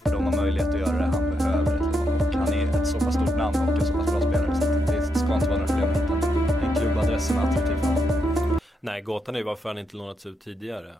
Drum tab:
SH |x-x-x-x-x-x-x-x-|x-x-x-x-x-x-x-x-|x-x-x-x-x-x-x-x-|x-x-x-x-x-xxx-x-|
BD |o---o---o---o---|o---o---o---o---|o---o---o---o---|o---o---o---o---|